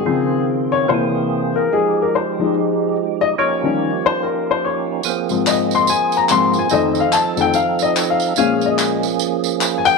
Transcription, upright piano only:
0.00 0.43 G#4 loud
0.05 0.85 C#3 medium
0.05 0.85 F3 soft
0.05 0.85 C4 medium
0.72 0.89 C#5 medium
0.88 1.51 C3 soft
0.88 1.52 E3 soft
0.88 1.52 A#3 soft
0.88 1.57 C5 medium
1.56 1.73 A#4 medium
1.73 2.01 G#4 medium
2.02 2.14 A#4 medium
2.15 2.53 C5 medium
2.39 2.94 F3 soft
2.39 2.95 G#3 soft
2.39 2.95 D#4 medium
3.21 3.26 D#5 medium
3.39 4.07 C#5 medium
3.63 3.89 D#3 soft
3.63 3.89 G3 soft
3.63 3.89 C#4 medium
4.06 4.23 C5 medium
4.23 4.51 A#4 medium
4.51 4.64 C5 medium
4.65 5.03 C#5 medium
5.30 5.85 G#2 soft
5.30 5.86 F3 soft
5.30 5.86 C4 soft
5.47 5.75 D#5 medium
5.75 5.89 C6 medium
5.89 6.15 G#5 medium
6.17 6.22 A#5 medium
6.31 6.52 G#2 soft
6.31 6.53 F3 soft
6.31 6.53 C4 medium
6.31 6.59 C6 loud
6.59 6.72 G#5 medium
6.71 7.01 F2 medium
6.71 7.01 D#3 medium
6.71 7.02 A3 medium
6.71 7.01 D#5 medium
7.00 7.12 F5 medium
7.13 7.39 A5 medium
7.36 7.52 F2 soft
7.36 7.52 D#3 soft
7.36 7.53 A3 soft
7.41 7.55 G5 medium
7.55 7.80 F5 medium
7.82 8.11 D#5 medium
8.10 8.36 F5 medium
8.36 9.00 A#2 medium
8.36 9.00 G#3 medium
8.36 9.00 C#4 medium
8.36 8.66 F5 medium
8.66 8.86 D#5 medium
9.78 9.86 G#5 medium
9.85 9.97 G5 loud

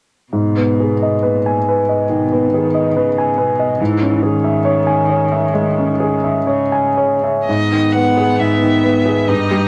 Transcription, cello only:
0.33 1.24 B2 soft
1.23 1.68 A#2 soft
1.67 2.11 G#2 soft
2.10 2.55 B2 soft
2.53 2.97 D#3 soft
2.96 3.40 C#3 soft
3.39 3.82 B2 soft
3.80 4.24 E3 soft
4.23 6.45 D#3 soft
6.46 7.24 C#3 soft
9.30 9.67 G4 soft

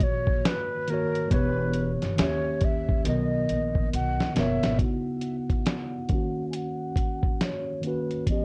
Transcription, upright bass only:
0.00 0.41 A#1 medium
1.31 1.98 E1 loud
2.03 2.18 G1 medium
2.19 3.02 D#2 medium
3.06 3.46 B1 loud
3.50 3.90 A#1 medium
3.94 4.18 B1 loud
4.37 4.62 F#1 medium
4.64 4.79 G#1 medium

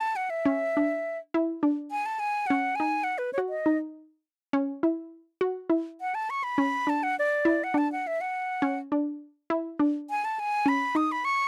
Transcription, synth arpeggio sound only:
0.45 0.64 C#4 loud
0.77 1.13 D4 medium
1.34 1.53 E4 medium
1.63 1.99 D4 medium
2.50 2.69 C#4 medium
2.80 3.16 D#4 medium
3.38 3.56 F#4 medium
3.66 4.03 D#4 medium
4.53 4.72 C#4 loud
4.83 5.20 E4 medium
5.41 5.60 F#4 medium
5.70 6.07 E4 medium
6.58 6.76 C#4 medium
6.87 7.24 D4 medium
7.45 7.64 E4 medium
7.74 8.11 D4 medium
8.62 8.81 C#4 loud
8.92 9.28 D4 medium
9.50 9.68 E4 medium
9.79 10.16 D4 medium
10.66 10.84 C#4 medium
10.95 11.32 D#4 medium

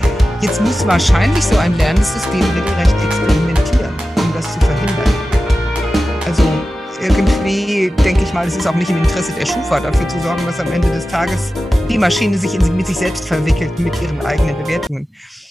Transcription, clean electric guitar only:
0.21 0.47 C4 medium
0.21 0.47 G#4 medium
0.49 0.64 C5 medium
0.65 1.07 D4 medium
0.65 1.07 A#4 medium
14.39 14.65 C4 medium
14.39 14.64 G#4 medium
14.65 14.82 C5 medium
14.83 14.87 A#4 medium

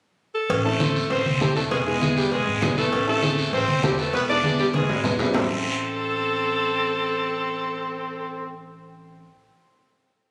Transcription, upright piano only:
0.65 0.70 C4 medium
0.65 0.70 E4 medium
0.65 0.70 A4 medium
0.80 1.01 C4 medium
0.80 1.02 E4 medium
0.80 1.02 C5 medium
1.41 1.46 C4 medium
1.41 1.46 E4 medium
1.41 1.46 A4 medium
1.56 1.67 C4 medium
1.56 1.67 E4 medium
1.56 1.67 A4 medium
1.86 1.92 B3 medium
1.86 1.92 E4 medium
1.86 1.92 G#4 medium
2.01 2.23 B3 medium
2.01 2.23 E4 medium
2.01 2.23 G#4 medium
2.61 2.67 B3 medium
2.61 2.67 E4 medium
2.61 2.67 G#4 medium
2.77 2.88 B3 medium
2.77 2.88 E4 medium
2.77 2.88 B4 medium
3.07 3.12 C4 medium
3.07 3.13 E4 medium
3.07 3.13 A4 medium
3.22 3.44 C4 medium
3.22 3.44 E4 medium
3.22 3.44 G#4 medium
3.83 3.88 C4 medium
3.83 3.89 E4 medium
3.83 3.89 A4 medium
3.98 4.09 C4 medium
3.98 4.09 E4 medium
3.98 4.09 B4 medium
4.28 4.34 B3 medium
4.28 4.34 E4 medium
4.28 4.34 G#4 medium
4.44 4.65 B3 medium
4.44 4.65 E4 medium
4.44 4.65 G#4 medium
5.04 5.09 B3 medium
5.04 5.09 E4 medium
5.04 5.10 B4 medium
5.19 5.30 B3 medium
5.19 5.30 E4 medium
5.19 5.30 G#4 medium
5.33 9.21 C4 medium
5.33 9.22 E4 medium
5.33 9.23 A4 medium

